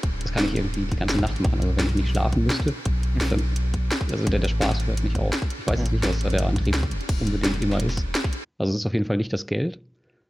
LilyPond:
<<
  \new Staff \with { instrumentName = "Sub bass" } { \clef bass \time 4/4 \key d \mixolydian \tempo 4 = 170 d,,4 d,,4.~ d,,16 fis,,8. a,,16 r16 | b,,4 b,,2 r4 | b,,4 b,,2 r4 | a,,4 a,,2 r4 |
a,,4 a,,4.~ a,,16 cis,8. e,,16 r16 | e,,4 e,,2 r4 | }
  \new DrumStaff \with { instrumentName = "Drums" } \drummode { \time 4/4 <hh bd>8 hh8 <hh sn>16 hh16 hh8 hh8 <hh bd>8 <hh sn>16 bd16 hh16 hh16 | <hh bd>8 hh8 <hh sn>16 hh16 hh8 hh8 <hh bd>8 <hh sn>16 bd16 hh8 | <hh bd>8 hh8 <hh sn>16 hh16 hh8 hh8 <hh bd>8 <hh sn>16 bd16 hh8 | <hh bd>8 hh8 <hh sn>16 hh16 hh8 hh8 <hh bd>8 <hh sn>16 bd16 hh8 |
<hh bd>8 hh8 <hh sn>16 hh16 hh16 hh16 hh8 <hh bd>16 hh16 <hh sn>16 bd16 hh16 hh16 | <cymc hh bd>8 hh8 <hh sn>16 hh16 hh16 sn16 hh16 sn16 <hh bd>8 <hh sn>16 <bd sn>16 hh8 | }
>>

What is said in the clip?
das kann ich irgendwie die ganze Nacht machen. Also wenn ich nicht schlafen müsste, dann, also der, der Spaß hört nicht auf. Ich weiß jetzt nicht, was da der Antrieb unbedingt immer ist. Also es ist auf jeden Fall nicht das Geld.